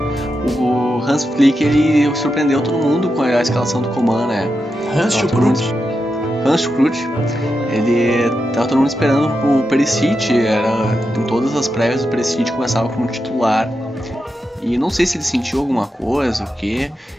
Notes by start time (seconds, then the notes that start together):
Already playing: D3 A3 D4 F4 A4 D5 F5
0.09 A4
0.40 C5
0.67 G3 B3 D4 G4 G5
0.72 B4, frame drum
1.02 A4
1.33 G4, frame drum
1.61 D3 F3 D4 A4 F5, frame drum
1.65 D3 F4
1.95 E4
2.25 F4
2.53 E3 B3 E4 G4 A4, frame drum
2.57 E5
2.88 G4
3.17 E4, frame drum
3.46 G2 G3 D4 G4 B4 D5, frame drum
3.79 G4
3.95 E5 F5
4.08 B4
4.37 D3 A3 D4 F4 A4 F5, frame drum
4.41 A3
4.71 G4
5.02 F4, frame drum
5.29 E3 A3 B3 E4 E5, frame drum
5.33 A3
5.62 D4
5.92 E4
6.21 B3 E4 A4 E5, frame drum
6.54 G#4
6.84 E4, frame drum
7.12 D3 D4 F4 A4
7.17 F5, frame drum
7.45 C5
7.62 C4
8.03 G2 D4 G4 B4
8.08 G2 B3 D5 G5, frame drum
8.39 E5
8.70 frame drum
8.96 A2 A3 E4 A4 D5 E5
9.00 frame drum
9.30 C5
9.86 G#3 B3 E4 G#4 E5
9.91 E2 E5, frame drum
10.53 B4, frame drum
10.79 F2 A3 C4 A4
10.84 C5 F5, frame drum
11.15 G4
11.45 A4
11.72 E2 B3 E4 G#4
11.76 E2 B3 E5, frame drum
12.39 B4, frame drum
12.64 C4 E4
12.68 A2 C4 A4 E5, frame drum
13.63 frame drum